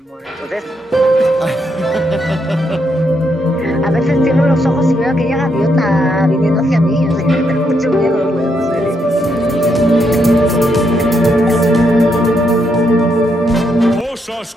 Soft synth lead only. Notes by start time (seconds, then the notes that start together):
0.05 A#4
0.95 C5
1.39 D5
1.82 E5
2.70 C5
3.60 G4
7.08 A4
8.37 E5
8.78 D5
10.53 A4